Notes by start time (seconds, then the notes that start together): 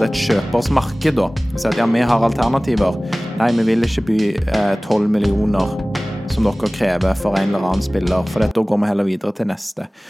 Already playing: C#3 F3 G#3 C4
0.14 G#1
0.30 snare, closed hi-hat
0.66 G#1, kick, open hi-hat
1.01 closed hi-hat
1.37 kick, closed hi-hat
1.55 F4 C5
1.69 D#4 G#4, snare, closed hi-hat
1.92 C4 F4
2.07 C#2, closed hi-hat
2.25 G#3 C#4
2.38 D#2 C#3 F3 G#3 A#3
2.42 D#2, closed hi-hat
2.77 D#2 C#3 F3 G#3 C4, closed hi-hat
3.13 snare, closed hi-hat
3.49 open hi-hat
3.84 kick, closed hi-hat
4.19 closed hi-hat
4.38 kick
4.54 snare, closed hi-hat
4.91 closed hi-hat
5.22 A#1 C#3 F3 G#3 C4, kick, closed hi-hat
5.57 C#3 F3 G#3 C4, closed hi-hat
5.79 G#1
5.95 snare, closed hi-hat
6.30 G#1, kick, open hi-hat
6.66 closed hi-hat
7.01 kick, closed hi-hat
7.20 F4 C5
7.34 D#4 G#4, snare, closed hi-hat
7.57 C4 F4
7.71 C#2, closed hi-hat
7.90 G#3 C#4
8.02 D#2 C#3 F3 G#3 A#3
8.07 D#2, closed hi-hat
8.27 snare, closed hi-hat
8.42 D#2 C#3 F3 G#3 C4, kick, closed hi-hat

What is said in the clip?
det et kjøpers marked, da. Si at ja, vi har alternativer. Nei, vi vil ikke by tolv millioner som dere krever for en eller annen spiller. For da går vi heller videre til neste.